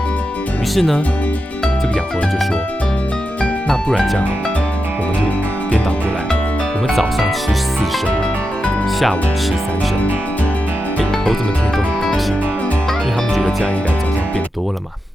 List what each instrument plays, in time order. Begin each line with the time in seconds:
Already playing: upright bass D2, clean electric guitar B4
0.05 steel-string acoustic guitar G3 B3 D4 G4
0.16 steel-string acoustic guitar G3 B3 D4 G4
0.34 steel-string acoustic guitar G3 B3 D4 G4, muted upright bass stroke
0.46 upright bass G1, steel-string acoustic guitar G2 D3 G3 B3 D4 G4
0.63 steel-string acoustic guitar G3 B3 D4 G4
0.74 steel-string acoustic guitar G3 B3 D4 G4
0.92 steel-string acoustic guitar G3 B3 D4 G4, muted upright bass stroke
1.04 upright bass D2, steel-string acoustic guitar G2 D3 G3 B3 D4 G4
1.21 steel-string acoustic guitar G3 B3 D4 G4
1.33 steel-string acoustic guitar G3 B3 D4 G4
1.51 steel-string acoustic guitar G3 B3 D4 G4, muted upright bass stroke
1.63 upright bass C2, steel-string acoustic guitar C3 G3 C4 E4 G4, clean electric guitar E5
1.80 steel-string acoustic guitar C4 E4 G4
1.92 steel-string acoustic guitar G3 C4 E4 G4, clean electric guitar D5
2.09 steel-string acoustic guitar C4 E4 G4, clean electric guitar E5, muted upright bass stroke
2.21 upright bass G2, steel-string acoustic guitar C3 G3 C4 E4 G4, clean electric guitar G5
2.39 steel-string acoustic guitar C4 E4 G4, clean electric guitar G5
2.50 steel-string acoustic guitar G3 C4 E4 G4, clean electric guitar E5
2.68 steel-string acoustic guitar C4 E4 G4, muted upright bass stroke
2.80 upright bass C2, steel-string acoustic guitar C3 G3 A#3 D#4 G4, clean electric guitar D5
2.97 steel-string acoustic guitar A#3 D#4 G4
3.08 steel-string acoustic guitar G3 A#3 D#4 G4, clean electric guitar D#5
3.26 steel-string acoustic guitar A#3 D#4 G4, muted upright bass stroke
3.37 upright bass A#1, steel-string acoustic guitar C3 G3 A#3 D#4 G4, clean electric guitar G5
3.55 steel-string acoustic guitar A#3 D#4 G4, muted upright bass stroke
3.67 upright bass A1, steel-string acoustic guitar G3 A#3 D#4 G4, clean electric guitar A5
3.85 steel-string acoustic guitar A#3 D#4 G4
3.96 upright bass G1, steel-string acoustic guitar G2 D3 G3 B3 D4 G4, clean electric guitar G5
4.14 steel-string acoustic guitar G3 B3 D4 G4
4.25 clean electric guitar G2 E3, steel-string acoustic guitar G3 B3 D4 G4
4.43 steel-string acoustic guitar G3 B3 D4 G4, clean electric guitar E5, muted upright bass stroke
4.55 upright bass D2, steel-string acoustic guitar G2 D3 G3 B3 D4 G4, clean electric guitar D5
4.72 steel-string acoustic guitar G3 B3 D4 G4
4.83 clean electric guitar G2 E3, steel-string acoustic guitar G3 B3 D4 G4
5.01 steel-string acoustic guitar G3 B3 D4 G4, muted upright bass stroke
5.14 upright bass G1, steel-string acoustic guitar G2 D3 G3 B3 D4 G4
5.30 steel-string acoustic guitar G3 B3 D4 G4
5.42 clean electric guitar G2 E3, steel-string acoustic guitar G3 B3 D4 G4
5.60 steel-string acoustic guitar G3 B3 D4 G4, muted upright bass stroke
5.71 upright bass D2, steel-string acoustic guitar G2 D3 G3 B3 D4 G4
5.89 steel-string acoustic guitar G3 B3 D4 G4
6.00 clean electric guitar G2 E3, steel-string acoustic guitar G3 B3 D4 G4
6.17 steel-string acoustic guitar G3 B3 D4 G4, muted upright bass stroke
6.30 upright bass D2, steel-string acoustic guitar D3 A3 D4 F#4 A4, clean electric guitar E5
6.47 steel-string acoustic guitar D4 F#4 A4
6.58 clean electric guitar D3 B3 D5, steel-string acoustic guitar A3 D4 F#4 A4
6.76 steel-string acoustic guitar D4 F#4 A4, muted upright bass stroke
6.88 upright bass A1, steel-string acoustic guitar D3 A3 D4 F#4 A4, clean electric guitar F#5
7.05 steel-string acoustic guitar D4 F#4 A4
7.17 clean electric guitar D3 B3 E5, steel-string acoustic guitar A3 D4 F#4 A4
7.35 steel-string acoustic guitar D4 F#4 A4, clean electric guitar D5, muted upright bass stroke
7.47 upright bass C2, steel-string acoustic guitar C3 G3 C4 E4 G4
7.64 steel-string acoustic guitar C4 E4 G4
7.76 clean electric guitar C3 A3, steel-string acoustic guitar G3 C4 E4 G4
7.93 steel-string acoustic guitar C4 E4 G4, clean electric guitar C5, muted upright bass stroke
8.05 upright bass G1, steel-string acoustic guitar C3 G3 C4 E4 G4, clean electric guitar E5
8.22 steel-string acoustic guitar C4 E4 G4, clean electric guitar E5
8.34 clean electric guitar C3 A3 D5, steel-string acoustic guitar G3 C4 E4 G4
8.51 steel-string acoustic guitar C4 E4 G4, clean electric guitar C5, muted upright bass stroke
8.64 upright bass G1, steel-string acoustic guitar G2 D3 G3 B3 D4 G4, clean electric guitar B4
8.81 steel-string acoustic guitar G3 B3 D4 G4
8.92 clean electric guitar G2 E3, steel-string acoustic guitar G3 B3 D4 G4
9.10 steel-string acoustic guitar G3 B3 D4 G4, muted upright bass stroke
9.22 upright bass D2, steel-string acoustic guitar G2 D3 G3 B3 D4 G4
9.39 steel-string acoustic guitar G3 B3 D4 G4
9.51 clean electric guitar G2 E3, steel-string acoustic guitar G3 B3 D4 G4
9.68 steel-string acoustic guitar G3 B3 D4 G4, muted upright bass stroke
9.80 upright bass G1, steel-string acoustic guitar G2 D3 G3 B3 D4 G4
9.97 steel-string acoustic guitar G3 B3 D4 G4
10.09 clean electric guitar G2 E3, steel-string acoustic guitar G3 B3 D4 G4
10.26 steel-string acoustic guitar G3 B3 D4 G4, muted upright bass stroke
10.37 upright bass D2, steel-string acoustic guitar G2 D3 G3 B3 D4 G4
10.54 steel-string acoustic guitar G3 B3 D4 G4
10.67 clean electric guitar G2 E3, steel-string acoustic guitar G3 B3 D4 G4
10.84 steel-string acoustic guitar G3 B3 D4 G4, muted upright bass stroke
10.96 upright bass G1, steel-string acoustic guitar G2 D3 G3 B3 D4 G4
11.13 steel-string acoustic guitar G3 B3 D4 G4, clean electric guitar A4
11.26 clean electric guitar G2 E3 B4, steel-string acoustic guitar G3 B3 D4 G4
11.43 steel-string acoustic guitar G3 B3 D4 G4, muted upright bass stroke
11.55 upright bass D2, steel-string acoustic guitar G2 D3 G3 B3 D4 G4
11.72 steel-string acoustic guitar G3 B3 D4 G4, clean electric guitar G4
11.83 clean electric guitar G2 E3 E4, steel-string acoustic guitar G3 B3 D4 G4
12.01 steel-string acoustic guitar G3 B3 D4 G4, clean electric guitar E4, muted upright bass stroke
12.12 upright bass G1, steel-string acoustic guitar G2 D3 G3 B3 D4 G4, clean electric guitar D4
12.30 steel-string acoustic guitar G3 B3 D4 G4
12.41 clean electric guitar G2 E3, steel-string acoustic guitar G3 B3 D4 G4
12.59 steel-string acoustic guitar G3 B3 D4 G4, muted upright bass stroke
12.70 upright bass D2, steel-string acoustic guitar G2 D3 G3 B3 D4 G4
12.88 steel-string acoustic guitar G3 B3 D4 G4, clean electric guitar D5 F5
12.99 clean electric guitar G2 E3 A#4 D5, steel-string acoustic guitar G3 B3 D4 G4
13.17 steel-string acoustic guitar G3 B3 D4 G4, clean electric guitar D5, muted upright bass stroke
13.29 upright bass G1, steel-string acoustic guitar G2 D3 G3 B3 D4 G4
13.46 steel-string acoustic guitar G3 B3 D4 G4
13.57 clean electric guitar G2 E3, steel-string acoustic guitar G3 B3 D4 G4
13.75 steel-string acoustic guitar G3 B3 D4 G4, muted upright bass stroke
13.87 upright bass D2, steel-string acoustic guitar G2 D3 G3 B3 D4 G4
14.04 steel-string acoustic guitar G3 B3 D4 G4
14.15 clean electric guitar G2 E3, steel-string acoustic guitar G3 B3 D4 G4
14.33 steel-string acoustic guitar G3 B3 D4 G4, muted upright bass stroke
14.44 steel-string acoustic guitar G2 D3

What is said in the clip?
于是呢，这个养猴人就说：“那不然这样好了，我们就颠倒过来，我们早上吃四升，下午吃三升。”哎，猴子们听了都很高兴，因为他们觉得这样一来早上变多了嘛，